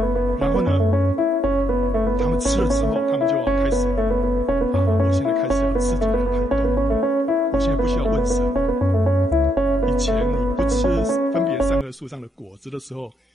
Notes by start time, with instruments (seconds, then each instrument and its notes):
Already playing: sub bass F#1
0.02 grand piano B3
0.15 grand piano B3
0.41 sub bass E1, grand piano C#4
0.54 grand piano B3
0.67 sub bass F#2, grand piano C#4
0.80 grand piano A3
0.93 grand piano C#4
1.18 grand piano E4
1.44 sub bass F#1, grand piano C#4
1.69 grand piano B3
1.94 grand piano A3
2.07 grand piano B3
2.20 grand piano B3
2.45 sub bass G#1, grand piano C#4
2.58 grand piano B3
2.70 grand piano C#4
2.83 grand piano A3
2.96 grand piano C#4
3.21 grand piano E4
3.47 sub bass F#1, grand piano C#4
3.72 grand piano B3
3.97 grand piano A3
4.10 grand piano B3
4.23 grand piano B3
4.48 sub bass E1, grand piano C#4
4.61 grand piano B3
4.73 sub bass F#2, grand piano C#4
4.87 grand piano A3
5.00 grand piano C#4
5.25 grand piano E4
5.50 sub bass F#1, grand piano C#4
5.75 grand piano B3
6.01 grand piano A3
6.14 grand piano B3
6.26 grand piano B3
6.51 sub bass G#1, grand piano C#4
6.64 grand piano B3
6.77 grand piano C#4
6.90 grand piano A3
7.03 grand piano C#4
7.28 grand piano E4
7.53 sub bass F#1, grand piano C#4
7.79 grand piano B3
8.05 grand piano A3
8.18 grand piano B3
8.30 grand piano B3
8.55 sub bass E1, grand piano C#4
8.68 grand piano B3
8.81 sub bass F#2, grand piano C#4
8.94 grand piano A3
9.06 grand piano C#4
9.31 sub bass C#2, grand piano E4
9.56 sub bass F#1, grand piano C#4
9.83 grand piano B3
10.08 grand piano A3
10.21 grand piano B3
10.33 grand piano B3
10.58 sub bass G#1, grand piano C#4
10.71 grand piano B3
10.84 grand piano C#4
10.97 grand piano A3
11.09 grand piano C#4
11.34 grand piano E4
11.60 sub bass F#1, grand piano C#4